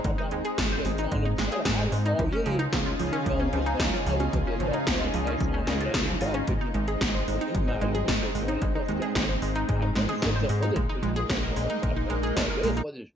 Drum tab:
HH |x-xxx-oxx-xxx-ox|x-xxx-oxx-xxx-ox|x-xxx-oxx-xxx-ox|x-xxx-oxx-xxx-ox|
SD |----o-----o-o---|----o-------o---|----o-----o-o---|----o-------o---|
BD |o---o---o---o---|o---o---o---o---|o---o---o---o---|o---o---o---o---|

HH |x-xxx-oxx-xxx-ox|x-xxx-oxx-xxx-ox|
SD |----o-----o-o---|----o-------o---|
BD |o---o---o---o---|o---o---o---o---|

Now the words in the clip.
قدم شیطان سر هر آیه‌ای که ما می‌خونیم اعوذ بالله من الشیطان الرجیم باید بگیم خب این معلومه شیطان نماست که همه مردم ضد خودش بشورونه خود مردم تابع خودش